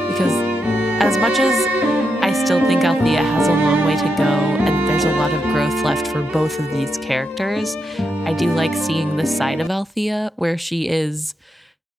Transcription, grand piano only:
0.00 0.68 G2 medium
0.00 0.24 A#3 soft
0.00 0.24 D4 soft
0.00 0.25 G4 soft
0.24 0.61 A#3 soft
0.24 0.60 D4 soft
0.24 0.61 G4 soft
0.64 1.02 A1 medium
1.03 1.78 A3 medium
1.03 1.79 D4 medium
1.03 1.79 C5 medium
1.82 2.56 A3 soft
1.82 2.56 D4 soft
1.82 2.57 C5 medium
2.60 2.96 A3 soft
2.60 2.96 D4 medium
2.60 2.96 C5 medium
3.00 3.38 A#1 medium
3.38 4.14 G3 medium
3.38 4.14 D4 medium
3.38 4.15 A#4 medium
4.18 4.55 G3 medium
4.18 4.55 D4 medium
4.18 4.56 A#4 medium
4.59 5.00 C2 medium
5.00 5.39 A3 soft
5.00 5.40 D#4 soft
5.00 5.40 A4 soft
5.43 5.85 D2 soft
5.87 6.68 A3 soft
5.87 6.68 D4 soft
5.87 6.68 A4 soft
6.71 7.52 A3 soft
6.71 7.53 D4 soft
6.71 7.53 A4 soft
7.56 7.95 A3 soft
7.56 7.95 D4 soft
7.56 7.95 A4 soft
7.99 8.39 G2 soft
8.39 9.18 A#3 soft
8.39 9.18 D4 soft
8.39 9.18 G4 soft
9.23 9.67 A#3 soft
9.23 9.67 D4 soft
9.23 9.67 G4 soft

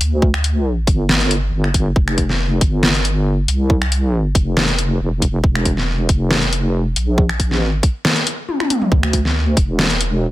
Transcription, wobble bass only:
0.01 0.86 D2 loud
0.87 1.51 G1 loud
1.53 1.95 G1 medium
1.96 2.60 F1 loud
2.61 3.47 G1 loud
3.48 4.34 C2 loud
4.35 4.99 F1 loud
5.00 5.42 F1 loud
5.44 6.07 E1 loud
6.09 6.94 F1 loud
6.96 7.56 A#1 loud
7.56 7.82 A1 loud
8.92 9.55 D2 loud
9.57 10.32 E1 loud

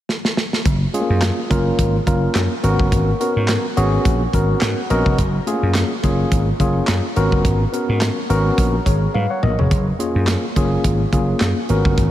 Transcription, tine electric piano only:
0.93 1.01 G#3 medium
0.93 1.39 C#4 medium
0.93 1.39 F4 medium
0.93 1.39 G#4 medium
1.00 1.42 A#3 medium
1.50 1.95 A#3 medium
1.50 1.95 C#4 medium
1.50 1.95 F4 medium
1.50 1.95 A#4 medium
2.06 2.52 A#3 medium
2.06 2.52 C#4 medium
2.06 2.52 F4 medium
2.06 2.52 A#4 medium
2.63 3.10 B3 medium
2.63 3.10 C#4 medium
2.63 3.10 F#4 medium
2.63 3.10 A#4 medium
3.20 3.65 B3 medium
3.20 3.65 C#4 medium
3.20 3.65 F#4 medium
3.20 3.65 A#4 medium
3.77 4.21 B3 medium
3.77 4.22 C#4 medium
3.77 4.22 F#4 medium
3.77 4.22 G#4 loud
4.33 4.78 B3 medium
4.33 4.78 C#4 medium
4.33 4.79 F#4 medium
4.33 4.79 A#4 medium
4.62 4.88 F#5 medium
4.90 5.18 B3 medium
4.90 5.18 C#4 medium
4.90 5.19 F#4 medium
4.90 5.19 A#4 loud
4.90 5.17 D#5 medium
5.46 5.54 A3 medium
5.46 5.91 C#4 medium
5.46 5.92 F4 medium
5.46 5.92 G#4 medium
5.53 5.95 A#3 medium
6.03 6.48 A#3 medium
6.03 6.48 C#4 medium
6.03 6.48 F4 medium
6.03 6.48 G#4 medium
6.60 7.05 A#3 medium
6.60 7.05 C#4 medium
6.60 7.05 F4 medium
6.60 7.05 G#4 medium
7.16 7.63 B3 medium
7.16 7.63 C#4 medium
7.16 7.63 F#4 medium
7.16 7.63 A#4 loud
7.73 8.18 B3 medium
7.73 8.18 C#4 medium
7.73 8.18 F#4 medium
7.73 8.18 A#4 medium
8.29 8.74 B3 loud
8.29 8.74 C#4 medium
8.29 8.75 F#4 medium
8.29 8.75 A#4 loud
8.86 9.13 G#4 soft
8.86 9.13 C#5 medium
9.14 9.30 B4 medium
9.14 9.29 F5 medium
9.30 9.42 C#5 medium
9.30 9.42 F#5 medium
9.43 9.58 A#4 medium
9.43 9.58 D#5 medium
9.59 9.86 G#4 medium
9.59 9.86 C#5 medium
9.99 10.44 A#3 medium
9.99 10.44 C#4 medium
9.99 10.44 F4 medium
9.99 10.44 G#4 medium
10.56 11.01 A#3 medium
10.56 11.01 C#4 medium
10.56 11.01 F4 medium
10.56 11.01 G#4 medium
11.13 11.57 A#3 medium
11.13 11.58 C#4 medium
11.13 11.58 F4 medium
11.13 11.58 G#4 medium
11.69 12.10 B3 medium
11.69 12.10 C#4 medium
11.69 12.10 F#4 medium
11.69 12.10 A#4 medium

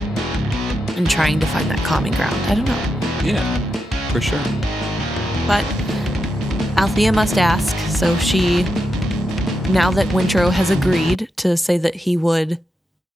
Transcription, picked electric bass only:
0.00 0.15 C#1 medium
0.17 0.33 E1 medium
0.35 0.51 C#1 medium
0.52 0.69 B1 medium
0.71 0.87 C#1 medium
1.06 1.23 C#2 loud
1.24 1.41 C#1 medium
1.42 1.58 C#1 medium
1.59 1.76 C#1 medium
1.77 1.94 E1 medium
1.95 2.12 C#1 medium
2.13 2.30 C#1 medium
2.31 2.48 F#1 loud
2.49 2.65 C#1 medium
2.66 2.83 C#1 medium
2.84 3.01 C#1 medium
3.03 3.19 E1 loud
3.20 3.37 C#1 medium
3.38 3.55 B1 loud
3.56 3.72 C#1 medium
3.92 4.08 C#2 medium
4.10 4.26 C#1 medium
4.27 4.44 C#1 medium
4.45 4.62 C#1 medium
4.63 4.96 G#1 loud
4.99 5.32 D#1 medium
5.34 5.51 E1 medium
5.53 5.70 C#1 medium
5.71 5.88 C#1 medium
5.88 6.22 C#1 medium
6.24 6.41 C#1 medium
6.43 6.59 C#1 medium
6.60 6.77 C#1 medium
6.78 6.95 B1 medium
6.96 7.13 C#1 medium
7.14 7.31 C#1 medium
7.32 7.49 C#1 medium
7.50 7.67 G1 medium
7.68 7.85 G#1 medium
7.85 8.03 G#1 medium
8.04 8.38 D#1 medium
8.39 8.57 C#1 medium
8.57 8.75 C#1 medium
8.76 9.10 C#1 medium
9.11 9.28 C#1 medium
9.29 9.46 C#1 medium
9.47 9.64 C#1 medium
9.65 9.82 B1 medium
9.83 10.00 C#1 medium
10.01 10.18 C#1 medium
10.19 10.36 C#1 medium
10.38 10.55 F1 medium
10.56 10.73 F#1 medium
10.73 10.90 F#1 medium
10.91 11.16 E1 medium

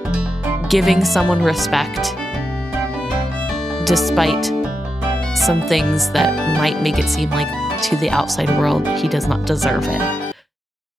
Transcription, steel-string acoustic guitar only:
0.06 0.44 F2 medium
0.44 0.80 E2 medium
0.82 1.18 F2 medium
1.20 1.93 G2 medium
1.59 1.95 A2 medium
1.96 2.33 B2 medium
2.35 3.07 C3 medium
2.72 3.09 B2 medium
3.11 3.47 C3 medium
3.49 3.85 D3 medium
3.86 4.06 D3 medium
3.86 4.07 A3 medium
3.86 4.07 D4 medium
3.86 4.05 F#4 loud
4.07 4.25 D4 soft
4.07 4.24 F#4 medium
4.24 4.61 D3 medium
4.24 4.62 A3 medium
4.24 4.62 D4 loud
4.24 4.63 F#4 medium
4.63 5.37 C3 medium
5.01 5.38 B3 medium
5.39 5.76 A2 medium
5.79 6.52 G2 medium
6.17 6.53 D3 medium
6.17 6.54 G3 medium
6.17 6.54 B3 loud
6.17 6.54 G4 loud
6.54 6.91 D3 medium
6.54 6.92 G3 loud
6.54 6.92 B3 medium
6.54 6.92 G4 loud
6.94 7.67 D3 medium
7.32 7.68 B2 medium
7.70 8.07 A2 medium
8.09 8.81 G2 medium
8.46 8.83 D3 medium
8.46 8.83 G3 medium
8.46 8.84 B3 loud
8.46 8.84 G4 loud
8.84 9.21 D3 medium
8.84 9.21 G3 loud
8.84 9.22 B3 medium
8.84 9.22 G4 loud
9.23 9.96 G2 medium
9.61 9.97 D3 medium
9.61 9.98 G3 medium
9.61 9.98 B3 loud
9.61 9.99 G4 medium
9.99 10.32 D3 medium
9.99 10.32 G3 medium
9.99 10.32 B3 loud
9.99 10.32 G4 medium

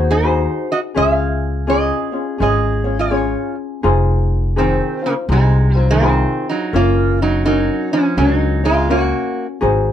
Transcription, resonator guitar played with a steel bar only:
0.00 0.13 G#4 medium
0.11 0.66 D#4 medium
0.11 0.72 C5 medium
0.72 0.79 F#4 medium
0.72 0.79 D#5 medium
0.97 1.65 G#4 medium
0.97 1.69 F5 medium
1.70 2.37 G#4 medium
1.70 2.41 D#5 medium
2.42 2.96 G#4 medium
2.42 3.00 D#5 medium
2.99 3.54 F4 medium
2.99 3.55 C#5 medium
4.58 5.01 D#3 medium
4.58 5.05 C4 medium
5.06 5.13 C#3 medium
5.06 5.13 A#3 medium
5.32 5.86 C3 medium
5.32 5.79 G#3 medium
5.79 5.90 F#3 medium
5.91 6.45 D#3 medium
5.91 6.50 C4 loud
6.49 6.73 F#3 medium
6.49 6.75 D#4 medium
6.76 7.18 A#3 medium
6.76 7.22 F4 medium
7.22 7.46 F#3 medium
7.22 7.44 D#4 medium
7.46 7.89 F#3 medium
7.46 7.93 D#4 loud
7.93 8.17 F3 medium
7.93 8.18 C#4 medium
8.18 8.61 F#3 medium
8.18 8.36 D4 loud
8.36 8.66 D#4 loud
8.65 8.89 G#3 medium
8.65 8.89 F4 loud
8.91 9.46 A#3 medium
8.91 9.46 F#4 medium

